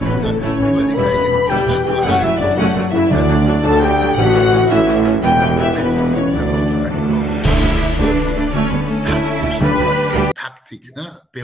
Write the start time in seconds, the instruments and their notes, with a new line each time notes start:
Already playing: timpani A2, harp A2 A4
0.03 double bass section A1, tuba A1, viola section E3 C#4, harp A3, violin section B4, flute B4
0.07 cello section A2, french horn section B3
0.21 double bass section A1, tuba A1, viola section C#3 A3, french horn section A3, violin section A4, harp A4, flute A4
0.25 cello section A2, violin section A4
0.40 double bass section A1, tuba A1, cello section A2, viola section A3 E4, french horn section C#4, harp E4, violin section C#5, flute C#5
0.59 double bass section A1, tuba A1, cello section A2, viola section E3 C#4, harp A4
0.77 double bass section A1, tuba A1, cello section A2, viola section C#3 A3, harp E4
0.94 double bass section E1, tuba E1, harp E2, viola section G3 E4, french horn section B4, violin section B5, flute B5
0.98 cello section E2
1.13 double bass section E1, tuba E1, cello section E2, viola section E3 B3, harp B3
1.31 double bass section E1, tuba E1, cello section E2, viola section E3 G3, harp G4
1.48 double bass section E1, tuba E1, cello section E2, viola section G3 E4, french horn section G4, harp B4, violin section G5, flute G5
1.67 double bass section E1, tuba E1, cello section E2, viola section E3 B3, harp G4
1.83 double bass section E1, tuba E1, cello section E2, viola section E3 G3, harp E4, french horn section G4, violin section G5, flute G5
2.02 tuba F#1, double bass section F#1, harp F#2, cello section F#2, viola section A3 C#4, french horn section F#4, violin section F#5, flute F#5
2.19 tuba F#1, double bass section F#1, harp A3, french horn section E4, violin section E5, flute E5
2.23 cello section F#2, viola section F#3 A3
2.38 tuba F#1, double bass section F#1, cello section F#2, viola section C#3 F#3, harp F#3, french horn section D4, violin section D5, flute D5
2.55 tuba F#1, double bass section F#1, cello section F#2, viola section C#4, french horn section F#4, harp A4, violin section F#5, flute F#5
2.59 viola section A3
2.75 tuba F#1, double bass section F#1, cello section F#2, viola section F#3 A3
2.90 tuba F#1, double bass section F#1, cello section F#2, viola section F#3, harp C#4, french horn section E4, violin section E5
2.94 viola section C#3, flute E5
3.08 cello section D2, tuba D2, double bass section D2, timpani D3, harp D3, viola section F#3 D4, french horn section D4, violin section D5, flute D5
3.28 viola section F#3 D4, harp D4
3.45 viola section F#3 D4, harp A4
3.63 double bass section D2, cello section D2, tuba D2, viola section F#3 D4, french horn section A4, harp D5, violin section A5, flute A5
3.80 viola section F#3 D4, french horn section G4, harp A4, violin section G5, flute G5
4.00 viola section F#3 D4, harp F#4
4.16 double bass section A1, tuba A1, cello section A2, timpani A2, harp A2, viola section E3 C#4, french horn section F#4, violin section F#5, flute F#5
4.33 viola section E3 C#4, harp A3
4.51 viola section E3 C#4, harp E4
4.69 tuba A1, double bass section A1, cello section A2, viola section E3 C#4, french horn section E4, harp A4, flute E5, violin section E5
4.86 viola section E3 C#4, harp E4
5.04 viola section E3 C#4, harp C#4
5.22 tuba E1, double bass section E1, cello section E2, viola section E3 B3, harp E3, violin section G5, flute G5
5.26 french horn section G4
5.40 viola section E3 B3, harp B3
5.58 viola section E3 B3, harp G4, flute E5, violin section E5
5.62 french horn section E4
5.77 tuba E1, double bass section E1, cello section E2, viola section E3 B3, french horn section B3, flute B4, harp B4, violin section B4
5.96 viola section E3 B3, harp G4
6.13 viola section E3 B3, french horn section C#4, harp E4, violin section C#5, flute C#5
6.32 double bass section D2, tuba D2, cello section D2, harp D3, viola section F#3 D4, french horn section D4, flute D5, violin section D5
6.51 viola section F#3 D4, harp D4
6.70 viola section F#3 D4, harp A4
6.88 double bass section D2, tuba D2, cello section E2 A3, viola section F#3 D4, violin section A4, harp D5
7.07 cello section D2, viola section F#3 D4, harp A4
7.25 cello section E2, viola section F#3 D4, harp F#4
7.43 double bass section D2, tuba D2, timpani D3, harp D3, viola section A3 D4, cello section E4, violin section E5, concert bass drum, crash
7.55 harp A3
7.62 double bass section D2, tuba D2, viola section G3, harp D4
7.73 harp A4
7.82 harp D4
7.90 harp D5
7.98 double bass section D2, tuba D2, viola section A3, cello section D4, violin section B4 D5, harp A5
8.09 harp D5
8.17 harp A4
8.26 harp D4
8.32 double bass section D2, tuba D2, viola section A3, cello section D4, harp A4, violin section D5
8.45 harp D4
8.51 double bass section D2, tuba D2, harp D3, viola section A3 C#4, cello section C#4, violin section A4 C#5
8.63 harp A3
8.70 double bass section D2, tuba D2, viola section G3, cello section B3, harp C#4, violin section B4
8.81 harp A4
8.88 cello section A3, harp C#4, violin section A4
8.99 harp C#5
9.04 double bass section D2, tuba D2, viola section A3, cello section E4, violin section A4 E5, harp A5
9.16 harp C#5
9.25 harp A4
9.34 harp C#4
9.41 double bass section D2, tuba D2, viola section A3, harp A4
9.51 harp C#4
9.58 double bass section D2, tuba D2, harp D3, timpani D3, viola section G3 D4, violin section G4 B5, cello section B4
9.69 harp G3
9.77 double bass section D2, tuba D2, viola section F#3, harp D4
9.88 harp B4
9.96 harp G4
10.05 harp D5
10.12 double bass section D2, tuba D2, viola section G3, cello section G4, violin section B4 G5, harp B5
10.23 harp G5